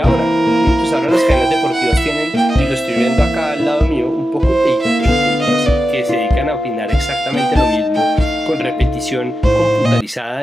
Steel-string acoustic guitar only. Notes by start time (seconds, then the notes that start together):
0.05 C3 E3 A#3 C4 E4
0.46 A#3
0.67 E3
1.08 E4
1.30 G2
1.93 E3
2.34 A#3
2.55 C3 C4
2.96 A#3
3.19 E3
3.60 E4
3.82 G2
4.44 E3
4.85 A#3
5.07 G2 D3 B3 F4
5.47 B3
5.67 D3
6.09 F4
6.32 G2
6.92 D3
7.32 B3
7.55 F2 D#4
7.97 A3
8.18 F3
8.59 F4
8.81 C3
9.43 A2
9.84 A#2